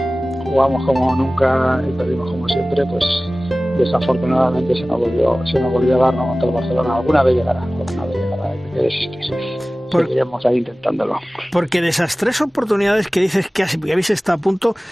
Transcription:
Already playing: E2 E3 G3 C4 G4 F5
0.23 C4
0.46 G4 G5
0.71 C4
0.96 F2 A5
1.02 B5
1.09 A5
1.22 F3
1.48 A3
1.73 D4
2.00 A4
2.25 D4
2.50 A4 F5
2.76 D4
3.02 F2 D5
3.27 F3
3.51 A3 C5
3.77 D4
4.02 A4 D5
4.29 D4
4.54 A4
4.80 D4
5.05 E2 E4
5.31 E3
5.56 G3 G4
5.82 C4
6.06 G3 E5
6.33 C4
6.57 G3 D5
6.83 C4 B4
7.09 F2 C5
7.35 C3
7.63 A3
7.89 F4
8.15 G2 B4
8.44 D3
8.72 G3
9.02 F4
9.28 C3 G3 E4
9.32 C5

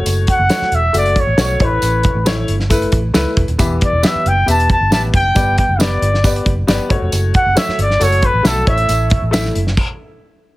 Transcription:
Already playing: A3 F#4 C#5
0.06 F#1, closed hi-hat, tambourine
0.27 F#5, kick, closed hi-hat
0.39 F#1
0.49 A3 F#4 C#5, snare, closed hi-hat, tambourine
0.62 muted fingered electric bass stroke, snare
0.72 E1 E5, closed hi-hat
0.93 F#1 A3 F#4 E5, closed hi-hat, tambourine
0.97 D5
1.06 closed hi-hat
1.16 C#5, kick, closed hi-hat
1.27 A1
1.37 B1 A3 F#4 C#5, snare, closed hi-hat, tambourine
1.42 C#5
1.60 A1 A2 A3 E4 C#5, kick, closed hi-hat
1.64 B4
1.82 A1, closed hi-hat, tambourine
2.03 kick, closed hi-hat
2.15 A1
2.25 A3 E4 C#5, snare, closed hi-hat, tambourine
2.48 G1, closed hi-hat
2.60 snare
2.70 A3 E4 B4, kick, closed hi-hat, tambourine
2.82 closed hi-hat
2.92 A1, kick, closed hi-hat
3.14 C#2 A3 E4 B4, snare, closed hi-hat, tambourine
3.37 E1, kick, closed hi-hat
3.48 D#1, closed hi-hat
3.58 E1 E3 B3 G4 E5, kick, closed hi-hat, tambourine
3.81 D5, kick, closed hi-hat
3.92 E1
4.03 B3 G4 E5, snare, closed hi-hat, tambourine
4.15 muted fingered electric bass stroke
4.26 F#1 G5, closed hi-hat
4.46 E1 B3 G4 E5 A5, closed hi-hat, tambourine
4.60 closed hi-hat
4.69 A5, kick, closed hi-hat
4.81 G1
4.91 B3 G4 E5 A5, snare, closed hi-hat, tambourine
5.14 F#1 G5, kick, closed hi-hat
5.35 G1 G3 B3 G4 D5, kick, closed hi-hat, tambourine
5.58 G5, kick, closed hi-hat
5.69 F#1
5.79 B3 G4 D5, snare, closed hi-hat, tambourine
6.02 G1, closed hi-hat
6.14 snare
6.24 B3 G4 D5, kick, closed hi-hat, tambourine
6.36 closed hi-hat
6.46 F#1, kick, closed hi-hat
6.67 G1 B3 G4 D5, snare, closed hi-hat, tambourine
6.89 F#1 A3 F#4 C#5, kick, closed hi-hat
7.02 F1
7.12 F#1, closed hi-hat, tambourine
7.34 F#5, kick, closed hi-hat
7.46 F#1
7.55 A3 F#4 C#5 E5, snare, closed hi-hat, tambourine
7.68 muted fingered electric bass stroke, snare
7.78 G1 D5, closed hi-hat
7.90 snare
8.00 F#1 A3 F#4 A4 C#5, closed hi-hat, tambourine
8.12 closed hi-hat
8.22 B4, kick, closed hi-hat
8.34 A1
8.43 B1 A3 F#4 A4 E5, snare, closed hi-hat, tambourine
8.66 A1 A2 A3 E4 C#5 E5, kick, closed hi-hat
8.78 closed hi-hat
8.89 A1, closed hi-hat, tambourine
9.10 kick, closed hi-hat
9.22 A1
9.31 A3 E4 E5, snare, closed hi-hat, tambourine
9.44 snare
9.55 F#1, closed hi-hat
9.67 snare
9.77 kick, crash

